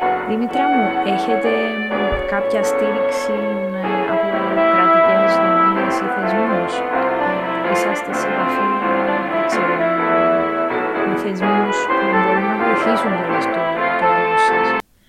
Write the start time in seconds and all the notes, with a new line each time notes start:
Already playing: F#5
0.00 F#1 F#2 D3 F#3 B3 D4 F#4 B4
0.48 E2 E3 A3 C#4 E4 A4 F#5
0.70 E2 E3 A3 C#4 E4 A4
1.29 C#5
1.43 G#1 G#2 F#3 B3 D4 F#4 G#4 D5
1.91 D1 D2 F#3 B3 D4 F#4 G#4 D5
2.16 C#5
2.38 A1 A2 E3 A3 C#4 E4 A4
2.60 E1 E2 E3 A3 C#4 E4 A4
2.65 A4
3.34 A1 A2 E3 A3 C#4 E4 A4
3.83 E1 E2 E3 A3 C#4 E4 G#4 A4 G#5
4.08 E4 E5
4.30 A1 A2 E3 A3 C4 G4
4.35 G4
4.56 E4 E5
5.02 E1 E2 E3 A3 C4 G4
5.06 G4
5.75 A1 A2 E3 A3 C4 G4 C5
5.97 D#2 B3 B4
6.02 D2 B3
6.11 D#2
6.17 E2 E4
6.21 F2 F3 A3 C4 F4 A4
6.26 A3
6.48 C4 C5 D5
6.53 D4
6.59 C4 C5
6.71 B3 B4
6.91 C2 C3 A3 C4 E4 F4
6.96 C4 C5
7.19 D4 D5
7.41 E4 E5
7.64 F2 E3 F3 A3 C4 E4 F4 F5
7.88 D4 D5
8.10 D2 D3 A3 C4 D4 F4 C5
8.80 A1 A2 D3 A3 C4 D4 F4
9.07 D4 D5
9.30 E4 E5
9.52 D2 D3 A3 C4 D4 F4 F5
9.78 E4 E5
9.98 E2 E3 A3 B3 E4 A4
10.69 B1 B2 E3 A3 B3 E4 A4
10.93 E2 E3 G#3 B3 E4 G#4
11.40 B1 B2 E3 G#3 B3 E4 G#4 G#5
11.65 G1 B4 B5
11.72 F#1
11.79 G1
11.84 G#1
11.88 A1 A2 E3 A3 C4 G4 C5 C6
11.92 G4
12.12 A4 A5
12.36 G4 G5
12.58 E1 E2 E3 A3 C4 F4 G4 F5
12.81 E4 E5
13.06 D4 D5
13.28 A1 A2 E3 A3 C4 G4 C5
13.52 E4 E5
13.74 F2 F3 A3 C4 F4 F5
13.79 F4 A4
14.01 A4 A5
14.45 C2 C3 F3 A3 C4 F4
14.50 A4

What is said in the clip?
Δημήτρα μου, έχετε κάποια στήριξη ε, από κρατικές δομές ή θεσμούς; Ε, είσαστε σε επαφή, δεν ξέρω, με, με θεσμούς που μπορούν να βοηθήσουν κιόλας το, το έργο σας;